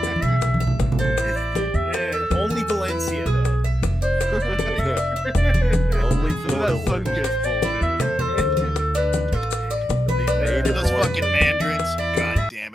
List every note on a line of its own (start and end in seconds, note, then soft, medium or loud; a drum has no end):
0.00 0.17 E2 medium
0.00 0.22 E4 medium
0.00 0.23 D5 loud
0.00 high bongo medium
0.00 high conga medium
0.00 maracas medium
0.16 high conga medium
0.22 0.75 B1 medium
0.22 0.59 G#4 medium
0.22 0.60 E5 loud
0.22 maracas soft
0.28 high conga medium
0.41 high bongo medium
0.41 low conga medium
0.41 maracas medium
0.54 high conga medium
0.60 0.97 E5 medium
0.60 high bongo soft
0.60 maracas soft
0.67 low conga medium
0.79 1.69 A1 medium
0.79 high bongo medium
0.79 low bongo medium
0.79 low conga medium
0.79 maracas medium
0.92 low conga loud
0.99 1.17 A4 medium
0.99 1.38 C5 loud
0.99 high bongo soft
0.99 maracas soft
1.04 low conga medium
1.17 1.55 E4 medium
1.17 high bongo medium
1.17 maracas medium
1.36 1.77 D5 loud
1.36 high conga soft
1.36 maracas soft
1.55 1.93 G4 medium
1.55 high bongo medium
1.55 high conga medium
1.55 maracas medium
1.74 2.27 E2 medium
1.74 1.95 E5 loud
1.74 high conga soft
1.74 maracas soft
1.93 2.12 A4 medium
1.93 2.13 C5 medium
1.93 high bongo medium
1.93 high conga soft
1.93 maracas medium
2.12 2.48 A4 loud
2.12 2.49 E5 medium
2.12 high conga soft
2.12 maracas soft
2.30 3.20 E2 medium
2.30 high bongo medium
2.30 low bongo medium
2.30 high conga medium
2.30 maracas medium
2.49 2.91 A4 medium
2.49 2.87 G#5 medium
2.49 high conga medium
2.49 maracas soft
2.68 high bongo medium
2.68 high conga soft
2.68 maracas medium
2.88 3.25 E4 medium
2.88 3.29 B4 medium
2.88 high bongo soft
2.88 high conga soft
2.88 maracas soft
3.07 high bongo medium
3.07 high conga medium
3.07 maracas medium
3.26 3.79 B1 medium
3.26 3.63 G#4 medium
3.26 3.65 G#4 medium
3.26 high conga soft
3.26 maracas soft
3.45 high bongo medium
3.45 high conga soft
3.45 maracas medium
3.64 4.01 E5 medium
3.64 high bongo soft
3.64 high conga soft
3.64 maracas soft
3.83 4.72 F1 medium
3.83 high bongo medium
3.83 low bongo medium
3.83 high conga medium
3.83 maracas medium
4.02 4.44 C5 loud
4.02 4.21 D5 medium
4.02 high bongo soft
4.02 high conga soft
4.02 maracas soft
4.21 4.58 E4 medium
4.21 high bongo medium
4.21 high conga soft
4.21 maracas medium
4.40 4.80 D5 loud
4.40 high conga soft
4.40 maracas soft
4.59 4.96 A4 medium
4.59 high bongo medium
4.59 high conga medium
4.59 maracas medium
4.78 5.31 F1 medium
4.78 5.23 E5 loud
4.78 high conga soft
4.78 maracas soft
4.97 5.16 D5 medium
4.97 high bongo medium
4.97 high conga soft
4.97 maracas medium
5.16 5.53 E5 medium
5.16 high conga soft
5.16 maracas soft
5.25 5.30 C5 medium
5.35 6.24 E1 medium
5.35 5.63 D5 loud
5.35 high bongo medium
5.35 low bongo medium
5.35 high conga medium
5.35 maracas medium
5.54 5.91 G#4 medium
5.54 high conga medium
5.54 maracas soft
5.62 5.94 B4 medium
5.73 high bongo medium
5.73 high conga loud
5.73 maracas medium
5.92 6.29 E4 medium
5.92 6.11 G#4 medium
5.92 high bongo soft
5.92 maracas soft
6.11 6.84 G#4 medium
6.11 high bongo medium
6.11 low conga loud
6.11 maracas medium
6.30 6.83 E2 medium
6.30 6.67 G#4 medium
6.30 high conga medium
6.30 maracas soft
6.49 high bongo medium
6.49 low conga medium
6.49 maracas medium
6.68 7.05 E5 medium
6.68 high bongo soft
6.68 low conga medium
6.68 maracas soft
6.87 7.76 A1 medium
6.87 high bongo medium
6.87 low bongo medium
6.87 low conga medium
6.87 maracas medium
7.05 7.24 A4 medium
7.05 7.24 C5 medium
7.05 high bongo soft
7.05 low conga medium
7.05 maracas soft
7.24 7.61 C4 medium
7.24 7.46 C5 loud
7.24 high bongo medium
7.24 high conga soft
7.24 maracas medium
7.43 7.82 D5 loud
7.43 high bongo soft
7.43 high conga soft
7.43 maracas medium
7.62 8.00 E4 medium
7.62 high bongo medium
7.62 high conga medium
7.62 maracas medium
7.81 8.34 E2 medium
7.81 8.03 E5 loud
7.81 high conga soft
7.81 maracas soft
8.00 8.19 A4 medium
8.00 8.23 C5 loud
8.00 high bongo medium
8.00 high conga soft
8.00 low conga medium
8.00 maracas medium
8.19 8.58 A4 medium
8.19 8.56 C5 medium
8.19 high bongo soft
8.19 high conga soft
8.19 low conga medium
8.38 9.27 D2 medium
8.38 high bongo medium
8.38 low bongo medium
8.38 high conga medium
8.38 maracas medium
8.57 8.94 F4 medium
8.57 8.76 A4 medium
8.57 high bongo soft
8.57 high conga medium
8.57 maracas soft
8.76 8.95 A4 loud
8.76 high bongo medium
8.76 high conga soft
8.76 maracas medium
8.95 9.32 D4 medium
8.95 9.37 B4 loud
8.95 high bongo soft
8.95 high conga soft
8.95 maracas medium
9.13 high bongo medium
9.13 high conga medium
9.13 maracas medium
9.32 9.85 A1 medium
9.32 9.70 F4 medium
9.32 9.72 A4 medium
9.32 high bongo soft
9.32 high conga soft
9.32 maracas soft
9.51 high bongo medium
9.51 high conga soft
9.51 maracas medium
9.70 10.08 D5 medium
9.70 high conga soft
9.70 maracas medium
9.89 10.78 B1 medium
9.89 high bongo medium
9.89 low bongo medium
9.89 high conga soft
9.89 maracas medium
10.08 10.27 B4 medium
10.08 10.44 B4 medium
10.08 high bongo soft
10.08 high conga medium
10.08 maracas soft
10.27 10.64 D4 medium
10.27 high bongo medium
10.27 high conga soft
10.27 maracas medium
10.43 10.49 D5 medium
10.43 maracas medium
10.47 10.66 C5 medium
10.47 high bongo soft
10.47 high conga soft
10.65 11.02 F4 medium
10.65 10.86 C5 medium
10.65 high bongo medium
10.65 high conga medium
10.65 maracas medium
10.84 11.38 F2 medium
10.84 11.05 D5 loud
10.84 high conga soft
10.84 maracas soft
11.03 11.22 B4 medium
11.03 high bongo medium
11.03 high conga soft
11.03 low conga medium
11.03 maracas medium
11.22 11.59 D5 medium
11.22 11.63 D5 loud
11.22 high bongo soft
11.22 high conga soft
11.41 12.30 E2 medium
11.41 high bongo medium
11.41 low bongo medium
11.41 high conga medium
11.41 maracas medium
11.60 11.97 G#4 medium
11.60 11.99 E5 loud
11.60 high bongo soft
11.60 high conga medium
11.60 maracas soft
11.79 high bongo medium
11.79 maracas medium
11.98 12.35 E4 medium
11.98 12.40 D5 medium
11.98 high bongo soft
11.98 high conga soft
12.17 high bongo medium
12.17 high conga medium
12.17 maracas medium
12.35 12.49 G#2 medium
12.35 12.49 G#4 medium
12.35 12.49 E5 loud
12.35 high bongo soft
12.35 high conga soft
12.35 maracas soft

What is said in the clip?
Eh, only Valencia though. Only None Florida of that sun oranges. kiss bullshit. The Uh, native Those oranges. fucking mandarins. God damn